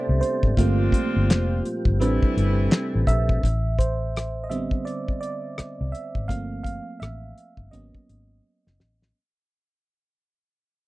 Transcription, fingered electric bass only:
0.09 0.20 C2 medium
0.44 0.56 G#1 medium
0.58 0.88 G1 loud
1.16 1.30 G1 medium
1.30 1.60 F1 medium
1.86 2.01 G1 medium
2.01 2.20 A1 loud
2.23 muted fingered electric bass stroke soft
2.37 2.67 G1 medium
2.95 3.06 A1 medium
3.08 3.38 A#1 medium
3.44 4.69 A1 loud
5.59 muted fingered electric bass stroke soft
5.81 5.92 C2 medium
6.16 6.30 G#1 medium
6.30 6.79 G1 medium
7.02 7.32 A1 medium
7.58 7.70 G1 medium
7.74 7.91 G#1 medium
8.09 8.39 G#1 medium
8.67 8.78 F#1 medium
8.81 9.11 A1 medium

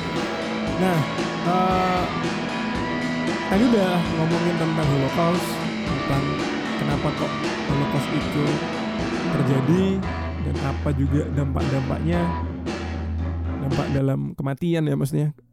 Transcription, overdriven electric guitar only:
0.00 0.11 A2 medium
0.00 0.14 E3 medium
0.00 0.14 A3 loud
0.00 0.15 C#4 medium
0.00 0.18 E4 loud
0.12 0.90 A2 medium
0.12 0.94 E3 medium
0.17 0.92 A3 medium
0.17 0.90 C#4 medium
0.17 0.89 E4 medium
0.90 1.44 A3 medium
0.90 1.43 C#4 medium
0.90 1.72 E4 medium
0.95 1.45 A2 medium
0.95 1.67 E3 medium
1.68 2.50 E3 medium
1.68 2.47 G#3 medium
1.68 2.46 B3 medium
1.73 2.45 E4 medium
2.45 3.25 B3 medium
2.45 3.24 E4 medium
2.49 3.24 E3 medium
2.49 3.26 G#3 medium
3.25 3.51 E3 medium
3.25 3.51 G#3 medium
3.25 3.53 B3 medium
3.31 3.53 E4 medium
3.52 4.29 A2 medium
3.52 4.30 E3 medium
3.52 4.33 A3 loud
3.52 4.31 C#4 medium
3.58 4.32 E4 medium
4.30 5.07 A2 medium
4.30 5.08 E3 medium
4.30 5.08 A3 medium
4.30 5.09 C#4 medium
4.35 5.08 E4 medium
5.09 5.60 A3 medium
5.09 5.60 C#4 medium
5.09 5.59 E4 medium
5.13 5.62 A2 medium
5.13 5.61 E3 medium
5.85 6.62 D3 medium
5.85 6.63 A3 medium
5.85 6.64 D4 medium
5.90 6.63 F#4 medium
6.64 7.43 A3 medium
6.64 7.42 D4 medium
6.64 7.41 F#4 medium
6.69 7.41 D3 medium
7.42 7.67 D3 medium
7.42 7.68 A3 medium
7.42 7.69 D4 medium
7.47 7.70 F#4 medium
7.68 8.44 E3 medium
7.68 8.46 G#3 medium
7.68 8.47 B3 medium
7.74 8.48 E4 loud
8.45 9.23 E3 medium
8.45 9.24 G#3 medium
8.45 9.24 B3 medium
8.51 9.22 E4 medium
9.23 9.77 G#3 medium
9.23 9.76 B3 medium
9.23 9.75 E4 medium
9.29 9.78 E3 medium
10.03 10.24 E3 medium
10.03 10.24 G#3 medium
10.03 10.25 B3 medium
10.03 10.25 E4 medium
12.13 12.34 E3 medium
12.13 12.35 G#3 medium
12.13 12.35 B3 medium
12.13 12.36 E4 loud

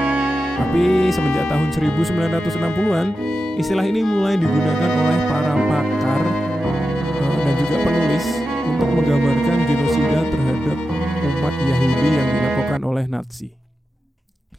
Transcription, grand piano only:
0.00 0.54 C#2 medium
0.00 0.53 B3 soft
0.00 0.54 E4 soft
0.00 0.54 G#4 soft
0.57 1.81 D#2 medium
0.57 1.81 C#4 soft
0.57 1.81 D#4 soft
0.57 1.81 G4 soft
1.84 3.14 G#2 soft
3.17 4.40 B3 soft
3.17 4.40 D#4 soft
3.17 4.41 G#4 soft
4.44 5.53 G#2 medium
4.44 5.52 B3 soft
4.44 5.53 D#4 soft
4.44 5.53 G#4 soft
5.56 6.61 G#2 medium
5.56 6.60 C4 soft
5.56 6.60 F#4 soft
5.56 6.61 G#4 soft
6.64 7.69 C#2 medium
7.72 8.76 B3 medium
7.72 8.76 E4 soft
7.72 8.77 G#4 medium
8.79 9.83 C#2 medium
8.79 9.82 A#3 soft
8.79 9.82 E4 soft
8.79 9.83 A#4 soft
9.86 10.86 D#2 medium
9.86 10.86 A#3 soft
9.86 10.86 D#4 medium
9.86 10.86 A#4 soft
10.89 11.88 E2 medium
11.91 12.77 B3 soft
11.91 12.77 E4 soft
11.91 12.77 G#4 medium

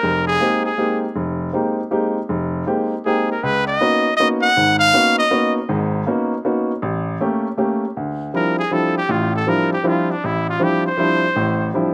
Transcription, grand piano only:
0.03 0.35 F1 medium
0.40 0.66 G#3 medium
0.40 0.66 A#3 soft
0.40 0.66 C4 soft
0.40 0.67 D#4 medium
0.40 0.67 G4 medium
0.78 1.04 G#3 medium
0.78 1.04 A#3 soft
0.78 1.04 C4 soft
0.78 1.04 D#4 soft
0.78 1.04 G4 medium
1.16 1.48 F1 medium
1.53 1.80 G#3 soft
1.53 1.80 A#3 soft
1.53 1.79 C4 soft
1.53 1.80 D#4 soft
1.53 1.80 G4 medium
1.91 2.17 G#3 medium
1.91 2.17 A#3 soft
1.91 2.17 C4 soft
1.91 2.17 D#4 soft
1.91 2.17 G4 medium
2.29 2.62 F1 medium
2.67 2.93 G#3 medium
2.67 2.93 A#3 soft
2.67 2.93 C4 soft
2.67 2.93 D#4 soft
2.67 2.93 G4 medium
3.06 3.31 G#3 soft
3.06 3.31 A#3 soft
3.06 3.32 C4 soft
3.06 3.32 D#4 soft
3.06 3.32 G4 medium
3.43 3.75 C#2 medium
3.81 4.07 A#3 soft
3.81 4.07 B3 soft
3.81 4.07 C#4 soft
3.81 4.07 D#4 soft
3.81 4.07 F#4 medium
4.19 4.45 A#3 soft
4.19 4.45 B3 soft
4.19 4.45 C#4 soft
4.19 4.45 D#4 soft
4.19 4.45 F#4 medium
4.56 4.89 G#1 medium
4.56 4.89 G#2 medium
4.93 5.20 A#3 medium
4.93 5.20 B3 soft
4.93 5.20 C#4 soft
4.93 5.20 D#4 soft
4.93 5.20 F#4 medium
5.31 5.57 A#3 medium
5.31 5.57 B3 medium
5.31 5.58 C#4 soft
5.31 5.57 D#4 soft
5.31 5.58 F#4 medium
5.69 6.02 G#1 medium
5.69 6.02 G#2 medium
6.07 6.33 A#3 medium
6.07 6.33 B3 medium
6.07 6.33 C#4 soft
6.07 6.33 D#4 soft
6.07 6.34 F#4 medium
6.45 6.71 A#3 medium
6.45 6.71 B3 soft
6.45 6.71 C#4 soft
6.45 6.71 D#4 soft
6.45 6.71 F#4 medium
6.82 7.15 A1 medium
7.21 7.47 A3 medium
7.21 7.47 A#3 soft
7.21 7.47 C#4 medium
7.21 7.47 G4 medium
7.57 7.84 A3 medium
7.57 7.84 A#3 soft
7.57 7.84 C#4 soft
7.57 7.84 G4 medium
7.97 8.29 D2 medium
8.34 8.60 F3 soft
8.34 8.60 G3 soft
8.34 8.60 C4 soft
8.34 8.60 D4 soft
8.34 8.60 E4 medium
8.71 8.97 F3 medium
8.71 8.98 G3 soft
8.71 8.98 C4 soft
8.71 8.98 D4 soft
8.71 8.98 E4 medium
9.09 9.42 A1 medium
9.09 9.42 A2 medium
9.47 9.73 F3 medium
9.47 9.73 G3 soft
9.47 9.73 C4 soft
9.47 9.73 D4 soft
9.47 9.74 E4 medium
9.84 10.10 F3 medium
9.84 10.10 G3 soft
9.84 10.11 C4 soft
9.84 10.11 D4 medium
9.84 10.11 E4 medium
10.24 10.56 A1 medium
10.60 10.86 F3 soft
10.60 10.86 G3 soft
10.60 10.86 C4 soft
10.60 10.86 D4 soft
10.60 10.86 E4 medium
10.98 11.24 F3 medium
10.98 11.24 G3 soft
10.98 11.24 C4 soft
10.98 11.24 D4 medium
10.98 11.25 E4 medium
11.36 11.68 A1 medium
11.36 11.69 A2 medium
11.74 11.93 F3 medium
11.74 11.93 G3 soft
11.74 11.93 C4 soft
11.74 11.93 D4 soft
11.74 11.93 E4 medium

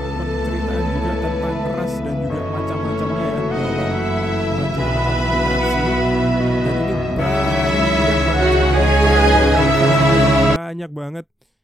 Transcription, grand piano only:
0.00 2.28 C#2 soft
0.15 0.58 B3 soft
0.41 0.85 A3 soft
0.69 1.12 B3 soft
0.95 1.39 E4 soft
1.22 1.66 B3 soft
1.49 1.92 E4 soft
1.76 2.19 B3 soft
2.02 2.30 C#3 soft
2.30 4.76 F#2 medium
2.56 3.01 E4 soft
2.84 3.28 A3 soft
3.10 3.55 E4 soft
3.37 3.82 F#4 soft
3.64 4.10 E4 soft
3.91 4.38 F#4 soft
4.22 4.68 E4 soft
4.50 4.79 C#3 soft
4.78 7.14 B1 medium
5.05 5.49 E4 medium
5.33 5.76 B3 medium
5.59 6.02 E4 soft
5.86 6.29 F#4 medium
6.12 6.55 E4 medium
6.40 6.82 F#4 medium
6.65 7.08 E4 medium
6.93 7.19 F#2 medium
7.19 9.53 C#2 medium
7.46 7.87 D#3 medium
7.73 8.14 G#3 medium
7.99 8.40 D#3 medium
8.26 8.67 C#5 medium
8.54 8.95 D#4 medium
8.80 9.21 C#5 medium
9.07 9.48 D#4 medium
9.33 9.75 G#2 medium
9.58 10.56 C#2 medium
9.86 10.28 D#3 medium
10.13 10.55 G#3 medium
10.40 10.56 D#3 medium

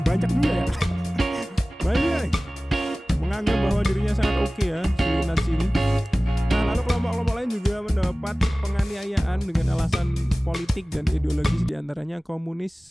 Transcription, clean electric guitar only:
0.43 0.65 C#4 medium
0.43 0.65 F4 medium
0.43 0.65 A#4 medium
0.43 0.65 C#5 medium
1.19 1.40 C#4 medium
1.19 1.41 F4 medium
1.19 1.41 A#4 medium
1.19 1.41 C#5 medium
1.80 muted clean electric guitar stroke soft
1.95 2.16 C#4 medium
1.95 2.17 F4 medium
1.95 2.17 A#4 medium
1.95 2.17 C#5 medium
2.72 2.93 C#4 medium
2.72 2.93 F4 medium
2.72 2.93 A#4 medium
2.72 2.93 C#5 medium
2.94 muted clean electric guitar stroke soft
3.47 3.68 C#4 medium
3.47 3.69 F4 medium
3.47 3.69 G#4 medium
3.47 3.69 C#5 medium
4.23 4.44 C#4 medium
4.23 4.45 F4 medium
4.23 4.45 G#4 medium
4.23 4.45 C#5 medium
4.84 muted clean electric guitar stroke soft
4.99 5.20 C#4 medium
4.99 5.21 F4 loud
4.99 5.21 G#4 loud
4.99 5.21 C#5 loud
5.60 muted clean electric guitar stroke soft
5.75 5.96 C#4 medium
5.75 5.97 F4 medium
5.75 5.97 G#4 medium
5.75 5.97 C#5 medium
6.51 6.72 C#4 medium
6.51 6.72 F4 medium
6.51 6.73 A#4 medium
6.51 6.73 C#5 medium

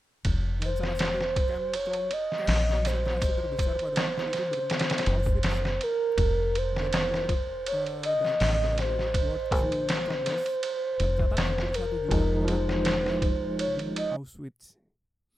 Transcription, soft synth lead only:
0.65 1.77 C5 loud
1.75 2.14 C#5 loud
2.13 2.88 D#5 loud
2.87 5.82 C5 loud
5.83 6.59 A#4 medium
6.58 7.67 C5 loud
7.68 7.82 C#5 loud
8.05 8.74 D#5 loud
8.80 11.77 C5 loud
11.75 12.48 A#4 medium
12.49 13.55 C5 loud
13.60 13.74 C#5 medium
13.97 14.17 D#5 loud

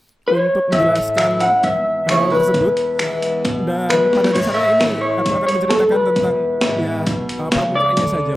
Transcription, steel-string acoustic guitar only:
0.72 1.58 A2 medium
1.16 1.39 E3 medium
1.16 1.39 A3 soft
1.16 1.39 C#4 medium
1.16 1.38 E4 medium
1.39 1.63 C#4 soft
1.39 1.62 E4 soft
1.63 2.49 E2 medium
2.08 2.30 E3 soft
2.08 2.30 A3 soft
2.08 2.30 C#4 medium
2.08 2.29 E4 medium
2.30 2.53 C#4 soft
2.30 2.52 E4 soft
2.54 3.40 E2 medium
2.99 3.42 E3 medium
2.99 3.42 G#3 medium
2.99 3.43 B3 medium
2.99 3.43 E4 medium
3.44 4.30 B2 medium
3.89 4.32 E3 medium
3.89 4.33 G#3 soft
3.89 4.33 B3 medium
3.89 4.33 E4 medium
4.35 5.21 A2 medium
4.79 5.23 E3 medium
4.79 5.23 A3 medium
4.79 5.23 C#4 medium
4.79 5.24 E4 medium
5.26 5.69 G#2 medium
5.71 6.14 F#2 medium
6.16 7.02 E2 medium
6.61 7.04 E3 medium
6.61 7.04 G#3 medium
6.61 7.05 B3 medium
6.61 7.05 E4 medium
7.06 7.49 B2 medium
7.52 7.95 C#3 medium
7.97 8.35 D3 medium

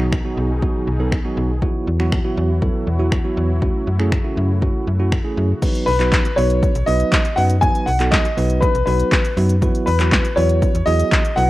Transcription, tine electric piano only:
0.00 0.17 F#3 medium
0.00 0.17 B3 medium
0.00 0.17 D#4 medium
0.00 0.17 F#4 medium
0.25 0.50 F#3 medium
0.25 0.50 B3 medium
0.25 0.50 D#4 medium
0.25 0.50 F#4 medium
0.62 0.88 F#3 medium
0.62 0.88 B3 medium
0.62 0.88 D#4 medium
0.62 0.88 F#4 loud
0.99 1.17 F#3 medium
0.99 1.17 B3 medium
0.99 1.17 D#4 medium
0.99 1.17 A4 loud
1.25 1.50 F#3 medium
1.25 1.50 B3 medium
1.25 1.50 D#4 medium
1.25 1.50 F#4 medium
1.62 1.88 F#3 medium
1.62 1.88 B3 medium
1.62 1.88 E4 medium
1.62 1.88 F#4 loud
2.00 2.17 F#3 medium
2.00 2.17 B3 medium
2.00 2.17 E4 medium
2.00 2.17 F#4 loud
2.24 2.50 F#3 medium
2.24 2.50 B3 medium
2.24 2.50 E4 medium
2.24 2.50 F#4 medium
2.62 2.88 F#3 medium
2.62 2.88 B3 medium
2.62 2.88 E4 medium
2.62 2.88 A4 loud
2.99 3.17 F#3 medium
2.99 3.17 B3 medium
2.99 3.17 E4 medium
2.99 3.17 F#4 loud
3.24 3.50 F#3 medium
3.24 3.50 B3 medium
3.24 3.50 E4 medium
3.24 3.50 F#4 medium
3.62 3.88 A3 medium
3.62 3.88 C#4 medium
3.62 3.88 E4 medium
3.62 3.88 F#4 loud
3.99 4.17 A3 medium
3.99 4.17 C#4 medium
3.99 4.17 E4 medium
3.99 4.17 G#4 loud
4.24 4.50 A3 medium
4.24 4.50 C#4 medium
4.24 4.50 E4 medium
4.24 4.50 F#4 medium
4.62 4.88 A3 medium
4.62 4.88 C#4 medium
4.62 4.88 E4 medium
4.62 4.88 F#4 medium
4.99 5.17 A3 medium
4.99 5.17 C#4 medium
4.99 5.17 E4 medium
4.99 5.17 F#4 medium
5.24 5.50 A3 medium
5.24 5.50 C#4 medium
5.24 5.50 E4 medium
5.24 5.50 G#4 medium
5.62 5.88 F#3 medium
5.62 5.88 B3 medium
5.62 5.88 D#4 medium
5.62 5.88 F#4 medium
5.62 5.88 B4 loud
5.99 6.25 F#3 medium
5.99 6.25 B3 medium
5.99 6.25 D#4 medium
5.99 6.25 F#4 medium
5.99 6.25 B4 medium
6.37 6.71 F#3 medium
6.37 6.71 B3 medium
6.37 6.71 D#4 medium
6.37 6.71 F#4 medium
6.37 6.71 B4 medium
6.87 7.21 F#3 medium
6.87 7.21 B3 medium
6.87 7.21 D#4 medium
6.87 7.21 F#4 medium
6.87 7.21 B4 medium
7.37 7.54 F#3 medium
7.37 7.54 B3 medium
7.37 7.54 D#4 medium
7.37 7.54 F#4 medium
7.37 7.54 B4 medium
7.62 7.88 F#3 medium
7.62 7.88 B3 medium
7.62 7.88 D#4 medium
7.62 7.88 F#4 medium
7.62 7.88 B4 medium
7.99 8.25 F#3 medium
7.99 8.25 B3 medium
7.99 8.25 D#4 medium
7.99 8.25 F#4 medium
7.99 8.25 A4 medium
8.37 8.71 F#3 medium
8.37 8.71 B3 medium
8.37 8.71 D#4 medium
8.37 8.71 F#4 medium
8.37 8.71 B4 medium
8.87 9.21 F#3 medium
8.87 9.21 B3 medium
8.87 9.21 D#4 medium
8.87 9.21 F#4 medium
8.87 9.21 B4 medium
9.37 9.54 F#3 medium
9.37 9.54 B3 medium
9.37 9.54 D#4 medium
9.37 9.54 F#4 medium
9.37 9.54 B4 medium
9.62 9.88 F#3 medium
9.62 9.88 B3 medium
9.62 9.88 E4 medium
9.62 9.88 F#4 medium
9.62 9.88 B4 loud
9.99 10.25 F#3 medium
9.99 10.25 B3 medium
9.99 10.25 E4 medium
9.99 10.25 F#4 medium
9.99 10.25 B4 medium
10.37 10.71 F#3 medium
10.37 10.71 B3 medium
10.37 10.71 E4 medium
10.37 10.71 F#4 medium
10.37 10.71 B4 medium
10.87 11.21 F#3 medium
10.87 11.21 B3 medium
10.87 11.21 E4 medium
10.87 11.21 F#4 medium
10.87 11.21 G#4 medium
11.37 11.49 F#3 medium
11.37 11.49 B3 medium
11.37 11.49 E4 medium
11.37 11.49 F#4 medium
11.37 11.49 B4 medium

